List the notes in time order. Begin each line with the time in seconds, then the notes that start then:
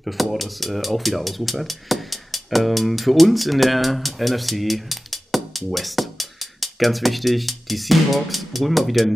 0.20 kick, closed hi-hat
0.41 closed hi-hat
0.63 closed hi-hat
0.84 closed hi-hat
1.05 closed hi-hat
1.27 closed hi-hat
1.48 closed hi-hat
1.70 closed hi-hat
1.91 kick, closed hi-hat
2.12 closed hi-hat
2.34 closed hi-hat
2.55 kick, closed hi-hat
2.77 closed hi-hat
2.98 closed hi-hat
3.20 closed hi-hat
3.41 closed hi-hat
3.63 kick, closed hi-hat
3.84 closed hi-hat
4.06 closed hi-hat
4.27 closed hi-hat
4.49 closed hi-hat
4.70 closed hi-hat
4.91 closed hi-hat
5.13 closed hi-hat
5.34 kick, closed hi-hat
5.56 closed hi-hat
5.77 closed hi-hat
5.98 kick, closed hi-hat
6.20 closed hi-hat
6.41 closed hi-hat
6.63 closed hi-hat
6.84 closed hi-hat
7.05 kick, closed hi-hat
7.27 closed hi-hat
7.48 closed hi-hat
7.70 closed hi-hat
7.91 snare, closed hi-hat
8.13 closed hi-hat
8.34 closed hi-hat
8.56 closed hi-hat
8.77 kick, closed hi-hat
8.98 closed hi-hat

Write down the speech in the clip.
bevor das äh, auch wieder ausufert. Ähm, für uns in der NFC West. Ganz wichtig, die Seahawks holen mal wieder einen